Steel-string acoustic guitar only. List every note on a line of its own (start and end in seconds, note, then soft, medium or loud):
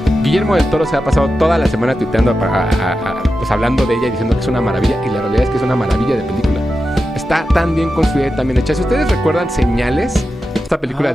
0.05 0.58 D3 loud
0.05 0.59 A3 loud
0.05 0.60 D4 loud
0.05 0.60 F#4 loud
0.59 0.84 D3 medium
0.59 0.86 A3 medium
0.59 0.86 D4 medium
0.59 0.87 F#4 medium
0.85 1.25 D3 medium
0.85 1.26 A3 medium
0.85 1.26 D4 medium
0.85 1.24 F#4 medium
1.25 1.38 A3 soft
1.25 1.39 D4 medium
1.25 1.39 F#4 medium
1.38 1.64 D3 medium
1.38 1.65 A3 medium
1.38 1.66 D4 medium
1.38 1.67 F#4 medium
1.65 1.79 D3 medium
1.65 1.79 A3 medium
1.65 1.79 D4 medium
1.65 1.78 F#4 loud
1.79 1.91 A3 soft
1.79 1.92 D4 medium
1.79 1.92 F#4 medium
1.91 2.05 D3 medium
1.91 2.06 A3 medium
1.91 2.05 D4 medium
1.91 2.04 F#4 medium
2.05 2.18 A3 medium
2.05 2.19 D4 medium
2.05 2.19 F#4 medium
2.18 2.69 A2 loud
2.18 2.70 E3 loud
2.18 2.70 A3 loud
2.18 2.70 C4 loud
2.18 2.71 E4 loud
2.70 2.98 A2 medium
2.70 2.96 E3 medium
2.70 2.98 A3 medium
2.70 2.98 C4 medium
2.70 2.99 E4 medium
2.98 3.38 E3 medium
2.98 3.39 A3 medium
2.98 3.37 C4 medium
2.98 3.36 E4 medium
3.38 3.51 A3 soft
3.38 3.52 C4 medium
3.38 3.51 E4 medium
3.51 3.78 E3 medium
3.51 3.78 A3 medium
3.51 3.79 C4 medium
3.51 3.80 E4 medium
3.78 3.91 A2 medium
3.78 3.92 E3 medium
3.78 3.92 A3 medium
3.78 3.92 C4 medium
3.78 3.91 E4 medium
3.92 4.05 A3 soft
3.92 4.05 C4 medium
3.92 4.05 E4 medium
4.05 4.18 E3 medium
4.05 4.19 A3 medium
4.05 4.18 C4 medium
4.05 4.17 E4 medium
4.18 4.31 A3 medium
4.18 4.32 C4 medium
4.18 4.31 E4 medium
4.31 4.81 B2 loud
4.31 4.82 G3 loud
4.31 4.83 B3 loud
4.31 4.84 D4 loud
4.83 5.10 B2 medium
4.83 5.09 G3 loud
4.83 5.10 B3 medium
4.83 5.11 D4 medium
4.83 5.11 F#4 loud
5.10 5.50 G3 medium
5.10 5.51 B3 medium
5.10 5.50 D4 medium
5.51 5.64 B3 soft
5.51 5.64 D4 medium
5.51 5.64 F#4 medium
5.65 5.78 G3 medium
5.65 5.78 B3 medium
5.65 5.78 D4 medium
5.65 5.77 F#4 medium
5.78 5.91 B3 soft
5.78 5.92 D4 medium
5.78 5.91 F#4 medium
5.92 6.04 B2 medium
5.92 6.04 G3 medium
5.92 6.05 B3 loud
5.92 6.05 D4 loud
5.92 6.03 F#4 loud
6.05 6.17 B3 soft
6.05 6.18 D4 medium
6.05 6.18 F#4 medium
6.17 6.31 G3 medium
6.17 6.31 B3 medium
6.17 6.31 D4 medium
6.17 6.29 F#4 medium
6.30 6.44 B3 medium
6.30 6.43 D4 medium
6.30 6.44 F#4 medium
6.43 6.96 D3 loud
6.43 6.98 F#3 loud
6.43 6.97 A3 loud
6.43 6.98 D4 loud
6.43 6.99 F#4 loud
6.97 7.23 D3 medium
6.97 7.22 F#3 medium
6.97 7.23 A3 medium
6.97 7.24 D4 medium
6.97 7.25 F#4 loud
7.23 7.63 F#3 medium
7.23 7.64 A3 medium
7.23 7.64 D4 medium
7.23 7.62 F#4 medium
7.63 7.76 A3 soft
7.63 7.77 D4 medium
7.63 7.77 F#4 medium
7.76 7.89 F#3 medium
7.76 7.90 A3 medium
7.76 7.89 D4 medium
7.76 7.87 F#4 medium
7.89 8.03 A3 soft
7.89 8.03 D4 soft
7.89 8.02 F#4 medium
8.03 8.16 D3 medium
8.03 8.17 F#3 medium
8.03 8.17 A3 loud
8.03 8.17 D4 medium
8.03 8.15 F#4 medium
8.17 8.30 A3 soft
8.17 8.30 D4 medium
8.17 8.30 F#4 medium
8.31 8.43 F#3 medium
8.31 8.44 A3 medium
8.31 8.44 D4 medium
8.31 8.42 F#4 medium
8.44 8.57 A3 soft
8.44 8.56 D4 medium
8.44 8.56 F#4 medium
8.57 9.08 G3 loud
8.57 9.09 B3 loud
8.57 9.09 D4 loud
8.57 9.09 F#4 loud
9.09 9.35 G3 medium
9.09 9.36 B3 medium
9.09 9.36 D4 medium
9.09 9.36 F#4 medium
9.36 9.76 G3 medium
9.36 9.76 B3 medium
9.36 9.75 D4 medium
9.36 9.73 F#4 medium
9.75 9.88 B3 soft
9.75 9.89 D4 medium
9.75 9.88 F#4 medium
9.88 10.02 G3 medium
9.88 10.02 B3 medium
9.88 10.03 D4 medium
9.88 10.01 F#4 medium
10.02 10.15 B3 soft
10.02 10.16 D4 soft
10.02 10.15 F#4 medium
10.15 10.28 G3 medium
10.15 10.29 B3 medium
10.15 10.29 D4 medium
10.15 10.27 F#4 medium
10.28 10.42 B3 soft
10.28 10.43 D4 medium
10.28 10.42 F#4 medium
10.42 10.55 G3 medium
10.42 10.56 B3 medium
10.42 10.56 D4 medium
10.42 10.55 F#4 medium
10.56 10.68 B3 medium
10.56 10.68 D4 medium
10.56 10.68 F#4 medium